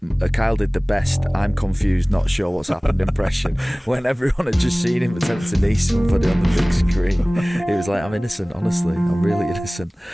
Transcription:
0, 0, Header, 1, 4, 480
1, 0, Start_track
1, 0, Tempo, 681818
1, 1271, Time_signature, 4, 2, 24, 8
1, 6926, End_track
2, 0, Start_track
2, 0, Title_t, "Clean electric guitar"
2, 0, Program_c, 0, 27
2, 3190, Note_on_c, 0, 53, 66
2, 4130, Note_off_c, 0, 53, 0
2, 4151, Note_on_c, 0, 58, 69
2, 4371, Note_off_c, 0, 58, 0
2, 4392, Note_on_c, 0, 53, 86
2, 4611, Note_off_c, 0, 53, 0
2, 4631, Note_on_c, 0, 53, 88
2, 4861, Note_off_c, 0, 53, 0
2, 5108, Note_on_c, 0, 53, 69
2, 5329, Note_off_c, 0, 53, 0
2, 5349, Note_on_c, 0, 65, 69
2, 5504, Note_off_c, 0, 65, 0
2, 5589, Note_on_c, 0, 60, 64
2, 5744, Note_off_c, 0, 60, 0
2, 6069, Note_on_c, 0, 53, 75
2, 6290, Note_off_c, 0, 53, 0
2, 6309, Note_on_c, 0, 53, 89
2, 6540, Note_off_c, 0, 53, 0
2, 6549, Note_on_c, 0, 65, 70
2, 6770, Note_off_c, 0, 65, 0
2, 6926, End_track
3, 0, Start_track
3, 0, Title_t, "Upright bass"
3, 0, Program_c, 1, 32
3, 71, Note_on_c, 1, 29, 84
3, 665, Note_off_c, 1, 29, 0
3, 691, Note_on_c, 1, 29, 80
3, 1252, Note_off_c, 1, 29, 0
3, 1273, Note_on_c, 1, 29, 81
3, 1625, Note_off_c, 1, 29, 0
3, 1992, Note_on_c, 1, 29, 87
3, 2452, Note_off_c, 1, 29, 0
3, 2473, Note_on_c, 1, 36, 68
3, 2596, Note_off_c, 1, 36, 0
3, 3909, Note_on_c, 1, 29, 89
3, 4503, Note_off_c, 1, 29, 0
3, 4532, Note_on_c, 1, 29, 86
3, 5092, Note_off_c, 1, 29, 0
3, 6926, End_track
4, 0, Start_track
4, 0, Title_t, "Drums"
4, 3188, Note_on_c, 9, 42, 81
4, 3189, Note_on_c, 9, 36, 93
4, 3259, Note_off_c, 9, 36, 0
4, 3259, Note_off_c, 9, 42, 0
4, 3329, Note_on_c, 9, 42, 39
4, 3400, Note_off_c, 9, 42, 0
4, 3426, Note_on_c, 9, 42, 57
4, 3497, Note_off_c, 9, 42, 0
4, 3667, Note_on_c, 9, 42, 74
4, 3679, Note_on_c, 9, 38, 92
4, 3737, Note_off_c, 9, 42, 0
4, 3749, Note_off_c, 9, 38, 0
4, 3906, Note_on_c, 9, 42, 61
4, 3908, Note_on_c, 9, 36, 88
4, 3977, Note_off_c, 9, 42, 0
4, 3978, Note_off_c, 9, 36, 0
4, 4047, Note_on_c, 9, 42, 38
4, 4117, Note_off_c, 9, 42, 0
4, 4146, Note_on_c, 9, 42, 81
4, 4216, Note_off_c, 9, 42, 0
4, 4288, Note_on_c, 9, 36, 84
4, 4358, Note_off_c, 9, 36, 0
4, 4387, Note_on_c, 9, 42, 60
4, 4399, Note_on_c, 9, 38, 38
4, 4457, Note_off_c, 9, 42, 0
4, 4469, Note_off_c, 9, 38, 0
4, 4539, Note_on_c, 9, 38, 51
4, 4609, Note_off_c, 9, 38, 0
4, 4628, Note_on_c, 9, 42, 78
4, 4640, Note_on_c, 9, 38, 94
4, 4699, Note_off_c, 9, 42, 0
4, 4711, Note_off_c, 9, 38, 0
4, 4768, Note_on_c, 9, 36, 85
4, 4839, Note_off_c, 9, 36, 0
4, 4866, Note_on_c, 9, 42, 58
4, 4936, Note_off_c, 9, 42, 0
4, 5006, Note_on_c, 9, 42, 40
4, 5077, Note_off_c, 9, 42, 0
4, 6926, End_track
0, 0, End_of_file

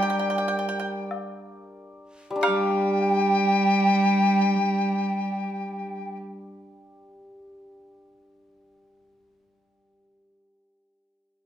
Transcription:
0, 0, Header, 1, 7, 480
1, 0, Start_track
1, 0, Tempo, 1247401
1, 426, Tempo, 1318681
1, 910, Time_signature, 4, 2, 24, 8
1, 2346, Tempo, 1357466
1, 4139, End_track
2, 0, Start_track
2, 0, Title_t, "Dizi"
2, 0, Program_c, 0, 73
2, 0, Note_on_c, 0, 79, 114
2, 426, Note_off_c, 0, 79, 0
2, 898, Note_on_c, 0, 79, 101
2, 2271, Note_off_c, 0, 79, 0
2, 4139, End_track
3, 0, Start_track
3, 0, Title_t, "Pipa"
3, 0, Program_c, 1, 105
3, 9, Note_on_c, 1, 79, 66
3, 33, Note_off_c, 1, 79, 0
3, 38, Note_on_c, 1, 79, 74
3, 70, Note_off_c, 1, 79, 0
3, 75, Note_on_c, 1, 79, 63
3, 111, Note_off_c, 1, 79, 0
3, 115, Note_on_c, 1, 79, 73
3, 141, Note_off_c, 1, 79, 0
3, 146, Note_on_c, 1, 79, 61
3, 180, Note_off_c, 1, 79, 0
3, 185, Note_on_c, 1, 79, 73
3, 221, Note_off_c, 1, 79, 0
3, 226, Note_on_c, 1, 79, 62
3, 260, Note_off_c, 1, 79, 0
3, 264, Note_on_c, 1, 79, 74
3, 301, Note_off_c, 1, 79, 0
3, 306, Note_on_c, 1, 79, 63
3, 342, Note_off_c, 1, 79, 0
3, 906, Note_on_c, 1, 77, 88
3, 1158, Note_off_c, 1, 77, 0
3, 1158, Note_on_c, 1, 78, 88
3, 1311, Note_off_c, 1, 78, 0
3, 1311, Note_on_c, 1, 79, 88
3, 2279, Note_off_c, 1, 79, 0
3, 4139, End_track
4, 0, Start_track
4, 0, Title_t, "Xiao"
4, 0, Program_c, 2, 77
4, 0, Note_on_c, 2, 79, 121
4, 408, Note_off_c, 2, 79, 0
4, 902, Note_on_c, 2, 79, 84
4, 2274, Note_off_c, 2, 79, 0
4, 4139, End_track
5, 0, Start_track
5, 0, Title_t, "Hammered dulcimer"
5, 0, Program_c, 3, 15
5, 0, Note_on_c, 3, 55, 68
5, 0, Note_on_c, 3, 62, 56
5, 0, Note_on_c, 3, 67, 51
5, 0, Note_on_c, 3, 70, 51
5, 0, Note_on_c, 3, 74, 56
5, 180, Note_off_c, 3, 62, 0
5, 421, Note_off_c, 3, 55, 0
5, 424, Note_off_c, 3, 67, 0
5, 665, Note_off_c, 3, 70, 0
5, 862, Note_on_c, 3, 55, 52
5, 881, Note_on_c, 3, 62, 49
5, 901, Note_on_c, 3, 67, 51
5, 910, Note_off_c, 3, 74, 0
5, 2828, Note_off_c, 3, 67, 0
5, 3166, Note_off_c, 3, 62, 0
5, 3764, Note_off_c, 3, 55, 0
5, 4139, End_track
6, 0, Start_track
6, 0, Title_t, "Cello"
6, 0, Program_c, 4, 42
6, 0, Note_on_c, 4, 55, 107
6, 427, Note_off_c, 4, 55, 0
6, 907, Note_on_c, 4, 55, 104
6, 2279, Note_off_c, 4, 55, 0
6, 4139, End_track
7, 0, Start_track
7, 0, Title_t, "Drums"
7, 427, Note_on_c, 9, 77, 49
7, 463, Note_off_c, 9, 77, 0
7, 908, Note_on_c, 9, 76, 81
7, 944, Note_off_c, 9, 76, 0
7, 4139, End_track
0, 0, End_of_file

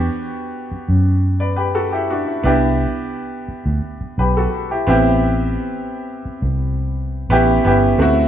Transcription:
0, 0, Header, 1, 4, 480
1, 0, Start_track
1, 0, Tempo, 694444
1, 1685, Time_signature, 4, 2, 24, 8
1, 5722, End_track
2, 0, Start_track
2, 0, Title_t, "Grand piano"
2, 0, Program_c, 0, 0
2, 0, Control_c, 0, 64, 127
2, 0, Note_on_c, 0, 59, 80
2, 0, Note_on_c, 0, 62, 74
2, 0, Note_on_c, 0, 66, 76
2, 0, Note_on_c, 0, 67, 85
2, 580, Note_off_c, 0, 59, 0
2, 581, Note_off_c, 0, 62, 0
2, 584, Note_off_c, 0, 66, 0
2, 587, Note_off_c, 0, 67, 0
2, 968, Note_on_c, 0, 74, 58
2, 973, Note_on_c, 0, 71, 46
2, 1071, Note_off_c, 0, 71, 0
2, 1081, Note_off_c, 0, 74, 0
2, 1081, Note_on_c, 0, 71, 65
2, 1086, Note_on_c, 0, 67, 56
2, 1197, Note_off_c, 0, 71, 0
2, 1200, Note_off_c, 0, 67, 0
2, 1208, Note_on_c, 0, 69, 76
2, 1211, Note_on_c, 0, 66, 64
2, 1321, Note_off_c, 0, 69, 0
2, 1322, Note_off_c, 0, 66, 0
2, 1329, Note_on_c, 0, 67, 61
2, 1333, Note_on_c, 0, 64, 58
2, 1441, Note_off_c, 0, 67, 0
2, 1443, Note_off_c, 0, 64, 0
2, 1454, Note_on_c, 0, 66, 61
2, 1460, Note_on_c, 0, 62, 51
2, 1564, Note_off_c, 0, 66, 0
2, 1566, Note_on_c, 0, 64, 55
2, 1567, Note_off_c, 0, 62, 0
2, 1682, Note_on_c, 0, 59, 84
2, 1686, Note_off_c, 0, 64, 0
2, 1694, Control_c, 0, 64, 0
2, 1694, Note_on_c, 0, 62, 75
2, 1696, Note_on_c, 0, 64, 72
2, 1702, Note_on_c, 0, 67, 82
2, 1816, Control_c, 0, 64, 127
2, 2507, Note_off_c, 0, 59, 0
2, 2513, Note_off_c, 0, 62, 0
2, 2514, Note_off_c, 0, 64, 0
2, 2516, Note_off_c, 0, 67, 0
2, 2896, Note_on_c, 0, 71, 65
2, 2902, Note_on_c, 0, 67, 51
2, 3005, Note_off_c, 0, 71, 0
2, 3008, Note_off_c, 0, 67, 0
2, 3020, Note_on_c, 0, 69, 68
2, 3024, Note_on_c, 0, 66, 56
2, 3241, Note_off_c, 0, 69, 0
2, 3243, Note_off_c, 0, 66, 0
2, 3256, Note_on_c, 0, 67, 64
2, 3257, Note_on_c, 0, 64, 54
2, 3363, Note_off_c, 0, 64, 0
2, 3364, Note_on_c, 0, 59, 89
2, 3371, Note_on_c, 0, 60, 79
2, 3373, Control_c, 0, 64, 0
2, 3373, Note_on_c, 0, 64, 81
2, 3374, Note_off_c, 0, 67, 0
2, 3384, Note_on_c, 0, 67, 95
2, 3494, Control_c, 0, 64, 127
2, 4188, Note_off_c, 0, 59, 0
2, 4192, Note_off_c, 0, 60, 0
2, 4193, Note_off_c, 0, 64, 0
2, 4198, Note_off_c, 0, 67, 0
2, 5046, Note_on_c, 0, 59, 99
2, 5051, Note_on_c, 0, 61, 85
2, 5054, Note_on_c, 0, 64, 81
2, 5055, Control_c, 0, 64, 0
2, 5061, Note_on_c, 0, 67, 105
2, 5180, Control_c, 0, 64, 127
2, 5252, Note_off_c, 0, 59, 0
2, 5255, Note_off_c, 0, 61, 0
2, 5256, Note_off_c, 0, 64, 0
2, 5260, Note_off_c, 0, 67, 0
2, 5285, Note_on_c, 0, 59, 86
2, 5290, Note_on_c, 0, 61, 75
2, 5293, Note_on_c, 0, 64, 74
2, 5303, Note_on_c, 0, 67, 90
2, 5492, Note_off_c, 0, 59, 0
2, 5494, Note_off_c, 0, 61, 0
2, 5496, Note_off_c, 0, 64, 0
2, 5501, Note_off_c, 0, 67, 0
2, 5522, Note_on_c, 0, 57, 83
2, 5527, Note_on_c, 0, 60, 71
2, 5534, Note_on_c, 0, 64, 73
2, 5535, Control_c, 0, 64, 0
2, 5542, Note_on_c, 0, 66, 91
2, 5641, Control_c, 0, 64, 127
2, 5722, Note_off_c, 0, 57, 0
2, 5722, Note_off_c, 0, 60, 0
2, 5722, Note_off_c, 0, 64, 0
2, 5722, Note_off_c, 0, 66, 0
2, 5722, End_track
3, 0, Start_track
3, 0, Title_t, "Fingered electric bass"
3, 0, Program_c, 1, 33
3, 612, Note_on_c, 1, 42, 74
3, 1541, Note_off_c, 1, 42, 0
3, 1687, Note_on_c, 1, 36, 105
3, 1972, Note_off_c, 1, 36, 0
3, 2527, Note_on_c, 1, 38, 84
3, 2622, Note_off_c, 1, 38, 0
3, 2888, Note_on_c, 1, 35, 91
3, 3077, Note_off_c, 1, 35, 0
3, 3367, Note_on_c, 1, 33, 83
3, 3842, Note_off_c, 1, 33, 0
3, 4439, Note_on_c, 1, 36, 89
3, 5015, Note_off_c, 1, 36, 0
3, 5042, Note_on_c, 1, 33, 93
3, 5234, Note_off_c, 1, 33, 0
3, 5287, Note_on_c, 1, 31, 80
3, 5477, Note_off_c, 1, 31, 0
3, 5519, Note_on_c, 1, 38, 103
3, 5722, Note_off_c, 1, 38, 0
3, 5722, End_track
4, 0, Start_track
4, 0, Title_t, "Muted fingered electric bass strokes"
4, 494, Note_on_c, 9, 29, 43
4, 563, Note_off_c, 9, 29, 0
4, 2408, Note_on_c, 9, 29, 43
4, 2477, Note_off_c, 9, 29, 0
4, 2769, Note_on_c, 9, 29, 48
4, 2838, Note_off_c, 9, 29, 0
4, 4322, Note_on_c, 9, 29, 41
4, 4391, Note_off_c, 9, 29, 0
4, 5722, End_track
0, 0, End_of_file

